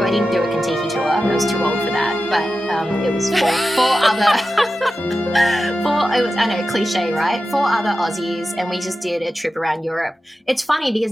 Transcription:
Already playing: A#1 A#3 F4 G4 A#4 C#5
0.69 D#5
0.95 G5
1.20 C2 G#3 F4 G#4 F5
2.31 D#5
2.89 C2 G3 E4 G4 A#4 E5
4.96 F2 G#3 F4 F5
5.04 F3
5.11 G#3
5.19 F4
5.26 C5
5.32 F5

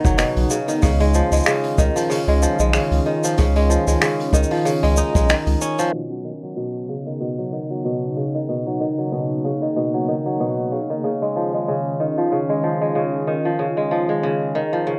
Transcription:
Already playing: C#3 D#3 B3 D#4
0.04 F#1 F#3, kick, shaker
0.18 B2, finger snap, open hi-hat, shaker
0.36 B1, open hi-hat
0.50 C#3, shaker
0.68 D#3, open hi-hat, shaker
0.82 C#2 C#3 D#3 C#4 F4, kick, open hi-hat, shaker
1.00 G#3, open hi-hat
1.14 F3, shaker
1.31 C#2 G#3, open hi-hat, shaker
1.36 shaker
1.39 shaker
1.43 C#3, finger snap, open hi-hat, shaker
1.47 shaker
1.63 open hi-hat
1.78 C#2 D#3, kick, shaker
1.96 F3, open hi-hat, shaker
2.10 C#3, open hi-hat, shaker
2.28 C#2 G#3, open hi-hat
2.42 F3, shaker
2.59 B1 G#3, shaker
2.73 C#3, finger snap, open hi-hat, shaker
2.91 C#2, open hi-hat
3.06 D#3
3.24 F3, open hi-hat, shaker
3.38 C#2 C#3, kick, open hi-hat, shaker
3.56 G#3, open hi-hat
3.70 F3, shaker
3.87 C#2 G#3, open hi-hat, shaker
4.01 C#3, finger snap, open hi-hat, shaker
4.20 open hi-hat
4.33 C#2 D#3, kick, shaker
4.43 shaker
4.51 F3, open hi-hat
4.52 open hi-hat
4.54 open hi-hat
4.56 open hi-hat
4.59 open hi-hat
4.61 open hi-hat
4.63 C#3, open hi-hat
4.66 open hi-hat, shaker
4.83 C#2 G#3, open hi-hat
4.97 D#4, shaker
5.15 B1 G#3, kick, open hi-hat, shaker
5.29 D#3, finger snap, open hi-hat, shaker
5.47 C#2, open hi-hat
5.61 C#4, shaker
5.78 F3, open hi-hat, shaker
5.92 B2 C#3 B3 D#4
6.11 F#3
6.24 D#3
6.43 F#3
6.56 B2
6.89 C#3
7.07 D#3
7.20 B2
7.39 F#3
7.53 D#3
7.70 F#3
7.85 B2
8.17 C#3
8.35 D#3
8.49 B2 A#3
8.67 F#3
8.81 D#3
8.98 F#3
9.12 B2
9.44 C#3
9.62 D#3
9.76 B2
9.94 F#3
10.08 D#3
10.26 F#3
10.40 B2
10.72 C#3
10.90 D#3
11.04 C#3 D#3 C#4 F4
11.22 G#3
11.36 F3
11.54 G#3
11.68 C#3
12.00 D#3
12.18 F3
12.32 C#3
12.49 G#3
12.63 F3
12.81 G#3
12.95 C#3
13.27 D#3
13.45 F3
13.59 C#3
13.77 G#3
13.91 F3
14.09 G#3
14.23 C#3
14.55 D#3
14.73 F3
14.87 C#3

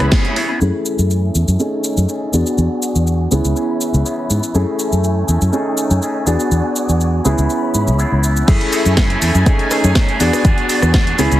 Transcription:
Already playing: E3 B3 C#4 E4 G#4 C#5 B5
0.00 C#2, cross-stick, closed hi-hat, tambourine
0.11 E3 B3 C#4 G#4, kick, snare, open hi-hat, tambourine
0.25 closed hi-hat
0.36 E3 B3 C#4 G#4, open hi-hat, tambourine
0.49 B3 C#4 G#4, tambourine
0.60 F#2 E3 A3 C#4 E4 G#4 G#5, cabasa
0.86 cabasa
0.99 F#2, cabasa
1.10 cabasa
1.35 E2, cabasa
1.48 F#2, cabasa
1.59 D#3 A3 C#4 D#4 G#4 C#5, cabasa
1.84 cabasa
1.97 F#2, cabasa
2.08 D#3 A3 C#4 G#4, cabasa
2.32 E2 F#3 B3 D4 F#4 G#4 D5, cabasa
2.46 cabasa
2.58 E2, cabasa
2.82 cabasa
2.95 E2, cabasa
3.07 cabasa
3.31 C#2 B3 C#4 E4 G#4 C#5 B5, cabasa
3.45 C#2, cabasa
3.56 E3 B3 C#4 G#4, cabasa
3.81 cabasa
3.94 C#2, cabasa
4.05 E3 B3 C#4 G#4, cabasa
4.30 G#2, cabasa
4.43 cabasa
4.54 F#2 E3 A3 C#4 E4 G#4 G#5, cabasa
4.79 cabasa
4.92 F#2, cabasa
5.04 cabasa
5.28 E2 A3 C#4 G#4, cabasa
5.41 F#2, cabasa
5.52 D#3 A3 C#4 D#4 G#4 C#5, cabasa
5.78 cabasa
5.90 F#2, cabasa
6.02 D#3 A3 C#4 G#4, cabasa
6.26 E2 F#3 B3 D4 F#4 G#4 D5, cabasa
6.40 cabasa
6.51 E2, cabasa
6.76 cabasa
6.89 E2, cabasa
7.01 cabasa
7.24 C#2 E3 B3 C#4 E4 G#4 C#5 B5, cabasa
7.38 C#2, cabasa
7.50 cabasa
7.74 G#2, cabasa
7.87 C#2, cabasa
7.98 E3 B3 E4 G#4, cabasa
8.12 C#2
8.24 cabasa
8.36 cabasa
8.47 F#2 E3 A3 C#4 E4 G#4 G#5, kick, closed hi-hat, crash, cabasa
8.61 closed hi-hat
8.72 E3 A3 C#4 G#4, open hi-hat, cabasa
8.86 F#2, closed hi-hat, cabasa
8.97 E3 A3 C#4 G#4, kick, snare, closed hi-hat, cabasa
9.10 closed hi-hat
9.21 E2 E3 A3 C#4 G#4, open hi-hat, cabasa
9.34 F#2 A3 C#4 G#4, closed hi-hat, cabasa
9.46 D#3 A3 C#4 D#4 G#4 C#5, kick, closed hi-hat, cabasa
9.59 A3 C#4 G#4, closed hi-hat
9.70 D#3 A3 C#4 G#4, cross-stick, open hi-hat, cabasa
9.84 F#2, closed hi-hat, cabasa
9.95 D#3 A3 C#4 G#4, kick, snare, closed hi-hat, cabasa
10.09 closed hi-hat
10.19 E2 F#3 B3 D4 F#4 G#4 D5, open hi-hat, cabasa
10.33 cross-stick, open hi-hat, cabasa
10.44 E2 F#3 B3 D4 G#4, kick, closed hi-hat, cabasa
10.58 closed hi-hat
10.69 F#3 B3 D4 G#4, open hi-hat, cabasa
10.82 E2, cross-stick, closed hi-hat, cabasa
10.94 F#3 D4 G#4, kick, snare, closed hi-hat, cabasa
11.07 closed hi-hat
11.18 C#2 E3 B3 C#4 E4 G#4 C#5 B5, open hi-hat, cabasa
11.31 C#2 B3 C#4 G#4, closed hi-hat, cabasa

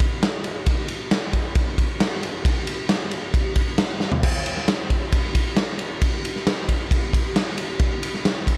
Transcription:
0.00 kick, ride
0.23 snare, ride
0.44 ride
0.66 kick, ride
0.88 ride
1.11 snare, ride
1.33 kick, ride
1.55 kick, ride
1.78 kick, ride
2.00 snare, ride
2.23 ride
2.45 kick, ride
2.67 ride
2.89 snare, ride
3.11 ride
3.34 kick, ride
3.55 kick, ride
3.78 snare, ride
4.00 snare
4.12 floor tom
4.23 kick, crash
4.46 ride
4.57 snare
4.68 snare, ride
4.90 kick, ride
5.12 kick, ride
5.35 kick, ride
5.56 snare, ride
5.79 ride
6.01 kick, ride
6.25 ride
6.36 snare
6.47 snare, ride
6.69 kick, ride
6.91 kick, ride
7.13 kick, ride
7.36 snare, ride
7.58 ride
7.79 kick, ride
8.03 ride
8.14 snare
8.25 snare, ride
8.47 kick, ride

